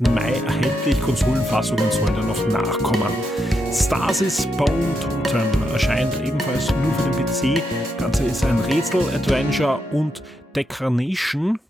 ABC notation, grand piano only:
X:1
M:4/4
L:1/8
Q:1/4=104
K:Db
V:1 name="Grand piano"
[A,DEd]6- [A,DEd] [B,DGd]- | [B,DGd]6- [B,DGd] z | [A,DFd]6- [A,DFd] [B,DFd]- | [B,DFd]4- [B,DFd] [B,DFd]3 |
[A,DFd] z6 z |]